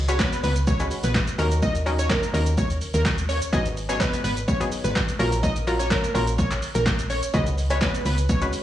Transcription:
Already playing: C#2
0.08 G#3 C#4 F#4 B4 C#5, closed hi-hat, shaker
0.19 B4, kick, snare, clap, shaker
0.33 closed hi-hat, shaker
0.44 C#2 B4, open hi-hat, shaker
0.56 closed hi-hat, shaker
0.67 C#5, kick, shaker
0.80 G#3 C#4 F#4 B4, closed hi-hat, shaker
0.91 open hi-hat, shaker
1.04 A#1 B4, closed hi-hat, shaker
1.14 kick, snare, clap, shaker
1.27 closed hi-hat, shaker
1.38 D#2 F#3 C#4 D#4 A#4, open hi-hat, shaker
1.52 closed hi-hat, shaker
1.63 D#5, kick, shaker
1.75 closed hi-hat, shaker
1.86 F#3 C#4 D#4 A#4, open hi-hat, shaker
1.99 C#5, closed hi-hat, shaker
2.10 A#4, kick, snare, clap, shaker
2.23 closed hi-hat, shaker
2.33 D#2 F#3 C#4 D#4 A#4, open hi-hat, shaker
2.46 closed hi-hat, shaker
2.58 C#5, kick, shaker
2.70 closed hi-hat, shaker
2.81 open hi-hat, shaker
2.94 D#2 A#4, closed hi-hat, shaker
3.05 kick, snare, clap, shaker
3.18 closed hi-hat, shaker
3.29 C#5, open hi-hat, shaker
3.42 closed hi-hat, shaker
3.53 G#1 F#3 B3 D#4 G#4 D#5, kick, shaker
3.66 closed hi-hat, shaker
3.77 open hi-hat, shaker
3.89 F#3 B3 D#4 G#4 C#5, closed hi-hat, shaker
4.00 B4, kick, snare, clap, shaker
4.14 closed hi-hat, shaker
4.24 G#1 B4, open hi-hat, shaker
4.37 closed hi-hat, shaker
4.48 C#5, kick, shaker
4.60 F#3 B3 D#4 G#4, closed hi-hat, shaker
4.72 open hi-hat, shaker
4.84 G#1 B4, closed hi-hat, shaker
4.95 kick, snare, clap, shaker
5.08 closed hi-hat, shaker
5.19 A#1 F#3 C#4 F4 A#4, open hi-hat, shaker
5.32 closed hi-hat, shaker
5.43 D#5, kick, shaker
5.56 closed hi-hat, shaker
5.67 F#3 C#4 F4 A#4, open hi-hat, shaker
5.79 C#5, closed hi-hat, shaker
5.90 A#4, kick, snare, clap, shaker
6.04 closed hi-hat, shaker
6.14 A#1 F#3 C#4 F4 A#4, open hi-hat, shaker
6.27 closed hi-hat, shaker
6.38 C#5, kick, shaker
6.51 clap, closed hi-hat, shaker
6.62 open hi-hat, shaker
6.75 A#1 A#4, closed hi-hat, shaker
6.86 kick, snare, clap, shaker
6.99 closed hi-hat, shaker
7.10 C#5, open hi-hat, shaker
7.23 closed hi-hat, shaker
7.34 C#2 G#3 C#4 F#4 B4 D#5, kick, shaker
7.47 closed hi-hat, shaker
7.58 open hi-hat, shaker
7.70 G#3 C#4 F#4 B4 C#5, closed hi-hat, shaker
7.81 B4, kick, snare, clap, shaker
7.95 closed hi-hat, shaker
8.05 C#2 B4, open hi-hat, shaker
8.18 closed hi-hat, shaker
8.29 C#5, kick, shaker
8.42 G#3 C#4 F#4 B4, closed hi-hat, shaker
8.53 open hi-hat, shaker

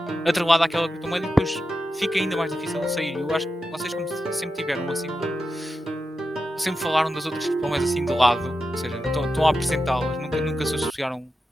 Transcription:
Already playing: F3 F4 A4 D5
0.07 D#3 D#5
0.27 A4
0.73 D#3
1.05 G4
1.23 D#4
1.37 A#4
1.55 F4
1.69 G4 C5
2.01 G4 A4
2.19 D#3 C5
2.34 A4
2.51 D#4
2.66 F3
2.75 D5
2.82 A#4 C5
3.15 A4
3.29 F3 A#4
3.62 A5
3.80 F4
3.92 C5
4.11 G4
4.25 A4 D5
4.58 A4
4.75 F3 D5
4.88 A4
5.08 F4
5.20 D#3 G4
5.40 A4
5.86 D#3
6.18 G4
6.36 D#4
6.67 F4
6.81 G4 C5
7.14 G4
7.32 D#3 C5
7.44 F4
7.63 D#4
7.76 F2 F3 F4
8.07 A4 D5
8.28 C4 G4
8.40 F2
8.61 F4
8.73 A4
8.92 D5
9.04 C2 C4 C5
9.23 G4
9.37 A4
9.54 F3
9.69 A4 C5
10.01 C4 C5
10.31 D#2 D#3 A#4
10.64 G4 A4
10.82 A#3 F4 G4

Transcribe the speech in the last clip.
atrelada àquela criptomoeda e depois fica ainda mais difícil sair. Eu acho que vocês, como sempre tiveram assim um. Sempre falaram das outras criptomoedas assim de lado, ou seja, estão a apresentá-las, nunca, nunca se associaram,